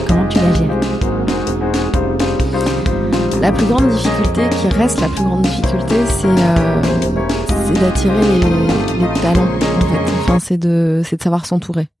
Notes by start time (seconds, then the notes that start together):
0.09 F1 F3 G#3 C4 D#4 F4 G4 D#5, kick, closed hi-hat
0.35 G#3 F4 G4 D#5, snare, closed hi-hat
0.55 C2 C4 D#4 G#4, kick, closed hi-hat
0.69 G#3 F4 G4 C5
0.82 snare, closed hi-hat
1.00 G#1 G#2 F#3 G#3 A#3 C4 D#4 F#4 A#4 C5, kick, closed hi-hat
1.28 F1 G#3 D#4 F#4 C5, snare, closed hi-hat
1.47 E1 C4 D#4 G#4, closed hi-hat
1.61 G#3 D#4 F#4 C5
1.74 snare, closed hi-hat
1.93 F1 G3 C4 C#4 D#4 F4 G#4 C5, kick, closed hi-hat
2.20 G3 D#4 F4 C5, snare, closed hi-hat
2.40 C2, kick, closed hi-hat
2.53 G3 D#4 F4 C5
2.66 D#3 F3 G3 C4, snare, closed hi-hat
2.85 G1 G3 G#3 C4 D#4 F4 C5, kick, closed hi-hat
3.12 A#1 G3 D#4 F4 C5, snare, closed hi-hat
3.31 A1 C4 C#4 G4, closed hi-hat
3.45 G3 D#4 F4 G4
3.59 snare, closed hi-hat
3.78 A#1 A#2 A#3 C#4 G#4 C5, kick, closed hi-hat
4.04 A#3 C#4 G#4 D#5, snare, closed hi-hat
4.25 F2, kick, closed hi-hat
4.37 A#3 C#4 G#4 D#5
4.51 G#3 C4 C#4, snare, closed hi-hat
4.71 D#2 A#3 C#4 G#4 A#4, kick, closed hi-hat
4.98 C#2 C6, snare, closed hi-hat
5.17 C2 G#5, closed hi-hat
5.44 F5, snare, closed hi-hat
5.63 C2 C3 E3 A#3 C#4 E4 C5, kick, closed hi-hat
5.90 A#3 C#4 E4 G4, snare, closed hi-hat
6.10 G1, kick, closed hi-hat
6.23 A#3 C#4 E4 A#4
6.37 snare, closed hi-hat
6.56 A#1 E3 A#3 C#4 E4 G4, kick, closed hi-hat
6.83 A#3 C#4 E4 G4 C5, snare, closed hi-hat
7.02 E1, closed hi-hat
7.16 A#3 C#4 E4 C#5
7.29 G#4, snare, closed hi-hat
7.48 F1 G3 G#3 C4 D#4 F4 G4 D#5 F5 G5 D#6, kick, closed hi-hat
7.75 G#3 F4 G4 D#5, snare, closed hi-hat
7.95 C2 C4 D#4 G#4, kick, closed hi-hat
8.08 G#3 F4 G4 C5
8.22 snare, closed hi-hat
8.41 F1 G3 A3 C4 D#4 F4 A4 C5 A5 C6, kick, closed hi-hat
8.68 G1 A3 D#4 F4 G4, snare, closed hi-hat
8.79 C4 D#4 A4
8.88 A1, closed hi-hat
9.02 A3 D#4 F4 D#5
9.15 C4 C#4 G#4, snare, closed hi-hat
9.34 A#1 A#2 C#3 G#3 A#3 C4 C#4 G#4 C5 G#5 A#5 C#6, kick, closed hi-hat
9.61 A#3 C#4 G#4 D#5, snare, closed hi-hat
9.81 F2, kick, closed hi-hat
9.94 A#3 C#4 G#4 D#5
10.08 C#3 G#3 C4, snare, closed hi-hat
10.27 A#1 A#3 C#4 G#4 C#5, kick, closed hi-hat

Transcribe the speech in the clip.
comment tu l'as gérée? La plus grande difficulté, qui reste la plus grande difficulté, c'est euh, c'est d'attirer les, les talents en fait. Enfin, c'est de c'est de savoir s'entourer.